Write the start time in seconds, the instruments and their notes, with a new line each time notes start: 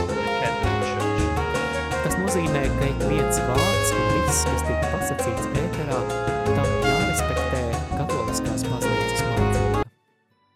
0.08 nylon-string guitar F3 G#3 C#4 F4, trumpet A#4, cowbell, high conga, maracas
0.27 cuban tres F5, high conga
0.45 nylon-string guitar F3 G#3 C#4 F4, cowbell, high conga, maracas
0.63 upright bass G#2, nylon-string guitar G#3 C#4 F4, trumpet F#4, cuban tres G#4, cowbell, high conga, low conga, maracas
0.82 muted nylon-string guitar stroke, cowbell, high conga, maracas
1.00 nylon-string guitar F#3 C#4 D#4 G#4, cuban tres C#4, trumpet G#4, high conga, maracas
1.18 upright bass D#2, nylon-string guitar F#3 C#4 D#4 G#4, cowbell, high conga, maracas
1.36 cuban tres F#4, trumpet A#4, cowbell, high conga, maracas
1.54 nylon-string guitar D#3 A#3 C#4 F#4, cuban tres C#4, cowbell, high conga, maracas
1.73 flute C#5, high conga, maracas
1.90 nylon-string guitar D#3 A#3 C#4 F#4, cuban tres F#4, flute C5, cowbell, high conga, maracas
2.09 upright bass F2, nylon-string guitar A#3 C#4 F#4, flute A#4, high conga, maracas
2.27 cuban tres C4, flute A4, muted nylon-string guitar stroke, cowbell, high conga, maracas
2.46 upright bass C2, nylon-string guitar D#3 A3 C4 F4, cuban tres D#4, flute C5, high conga, maracas
2.63 upright bass A#1, nylon-string guitar D#3 A3 C4 F4, flute C5, cowbell, high conga, maracas
2.81 cuban tres A#4, cowbell, high conga, maracas
2.99 nylon-string guitar F3 G#3 C#4 F4, trumpet G#4, cowbell, high conga, maracas
3.19 cuban tres F5, high conga
3.37 nylon-string guitar F3 G#3 C#4 F4, cowbell, high conga, maracas
3.54 upright bass G#1, nylon-string guitar G#3 C#4 F4, cuban tres G#4, trumpet C#5, cowbell, high conga, low conga, maracas
3.73 muted nylon-string guitar stroke, cowbell, high conga, low conga, maracas
3.91 nylon-string guitar F#3 C#4 D#4 G#4, cuban tres C#4, trumpet C5, high conga, maracas
4.09 upright bass D#2, nylon-string guitar F#3 C#4 D#4, cowbell, high conga, maracas
4.28 cuban tres F#4, trumpet A#4, cowbell, high conga, maracas
4.46 nylon-string guitar D#3 A#3 C#4 F#4, cuban tres C#4, cowbell, high conga, maracas
4.64 flute D#5, high conga, maracas
4.82 nylon-string guitar D#3 A#3 C#4 F#4, cuban tres F#4, flute C#5, cowbell, high conga, maracas
5.00 upright bass F2, nylon-string guitar A#3 C#4 F#4, high conga, maracas
5.18 cuban tres C4, flute C5, muted nylon-string guitar stroke, cowbell, high conga, maracas
5.36 upright bass C2, nylon-string guitar D#3 A3 C4 F4, cuban tres D#4, high conga, maracas
5.54 upright bass A#1, nylon-string guitar D#3 A3 C4 F4, flute A4, cowbell, high conga, maracas
5.73 cuban tres A#4, cowbell, high conga, maracas
5.91 nylon-string guitar F3 G#3 C#4 F4, trumpet G#4, cowbell, high conga, maracas
6.09 cuban tres F5, high conga, maracas
6.27 nylon-string guitar F3 G#3 C#4 F4, cowbell, high conga, maracas
6.45 upright bass G#1, nylon-string guitar G#3 C#4 F4, cuban tres G#4, trumpet C#5, cowbell, high conga, low conga, maracas
6.64 muted nylon-string guitar stroke, cowbell, high conga, low conga, maracas
6.82 nylon-string guitar F#3 C#4 D#4 G#4, cuban tres C#4, trumpet F5, high conga, maracas
7.00 upright bass D#2, nylon-string guitar F#3 C#4 D#4 G#4, cowbell, high conga, maracas
7.18 cuban tres F#4, trumpet D#5, cowbell, high conga, maracas
7.36 nylon-string guitar D#3 A#3 C#4 F#4, cuban tres C#4, cowbell, high conga, maracas
7.55 high conga, maracas
7.73 nylon-string guitar D#3 A#3 C#4 F#4, cuban tres F#4, cowbell, high conga, maracas
7.90 upright bass F2, nylon-string guitar A#3 C#4 F#4, high conga, maracas
8.09 cuban tres C4, muted nylon-string guitar stroke, cowbell, high conga, maracas
8.27 upright bass C2, nylon-string guitar D#3 A3 C4 F4, cuban tres D#4, high conga
8.45 upright bass A#1, nylon-string guitar D#3 A3 C4 F4, cowbell, high conga, maracas
8.63 cuban tres A#4, cowbell, high conga, maracas
8.82 nylon-string guitar F3 G#3 C#4 F4, trumpet A#4, cowbell, high conga, maracas
9.01 cuban tres F5, high conga
9.18 nylon-string guitar F3 G#3 C#4 F4, cowbell, high conga, maracas
9.36 upright bass G#1, nylon-string guitar G#3 C#4 F4, trumpet F#4, cuban tres G#4, cowbell, high conga, low conga, maracas
9.55 muted nylon-string guitar stroke, cowbell, high conga, low conga, maracas
9.73 nylon-string guitar F#3 C#4 D#4 G#4, cuban tres C#4, trumpet G#4, high conga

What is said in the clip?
the Catholic Church. Tas nozīmē, ka ik viens vārds un viss, kas tiek pasakīts ēterā, tam jārespektē katoliskās baznīcas mācība.